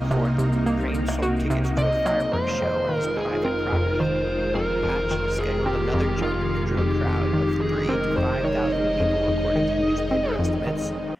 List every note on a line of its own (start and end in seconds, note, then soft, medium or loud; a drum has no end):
0.00 2.31 C2 medium
0.00 2.30 C3 medium
0.00 2.29 A#3 medium
0.00 2.30 D#4 medium
0.11 0.36 C3 medium
0.11 percussion blips soft
0.11 shaker soft
0.25 shaker soft
0.39 0.55 C3 medium
0.39 shaker medium
0.53 shaker soft
0.67 0.76 A#3 medium
0.67 shaker medium
0.81 shaker soft
0.95 shaker medium
1.08 percussion blips soft
1.08 shaker soft
1.22 1.47 F#4 medium
1.22 shaker medium
1.37 shaker soft
1.50 1.66 C3 medium
1.50 shaker medium
1.64 shaker medium
1.78 1.88 C3 medium
1.78 2.33 D#5 loud
1.78 shaker medium
1.92 shaker soft
2.06 2.15 F#3 medium
2.06 percussion blips soft
2.06 shaker medium
2.20 shaker soft
2.33 2.58 F2 medium
2.33 11.15 D#3 medium
2.33 11.15 G#3 medium
2.33 6.74 F4 medium
2.33 2.95 C5 loud
2.61 2.78 F2 medium
2.89 2.99 D#3 medium
2.95 3.19 A#4 loud
3.17 3.44 G#4 medium
3.44 3.69 C4 medium
3.44 4.00 A#4 medium
3.72 3.89 F2 loud
4.00 4.25 D#3 medium
4.00 4.55 C5 medium
4.55 4.80 F2 medium
4.55 5.41 A#4 loud
4.83 5.00 F2 medium
5.11 5.21 D#3 medium
5.39 5.66 G#4 medium
5.66 5.91 C4 medium
5.66 6.18 G4 medium
5.94 6.11 F2 loud
6.22 6.47 D#3 medium
6.22 6.61 F4 medium
6.78 7.02 F2 medium
6.78 11.15 D#4 medium
6.78 7.60 G4 medium
7.06 7.22 F2 medium
7.33 7.43 D#3 medium
7.61 7.90 G#4 medium
7.89 8.13 C4 medium
7.89 8.16 A#4 medium
8.17 8.33 F2 loud
8.17 8.44 C5 medium
8.44 8.69 D#3 medium
8.44 8.70 C#5 medium
8.73 10.35 D#5 medium
9.00 9.25 F2 medium
9.28 9.44 F2 medium
9.56 9.65 D#3 medium
10.11 10.36 C4 medium
10.39 10.55 F2 loud
10.67 10.91 D#3 medium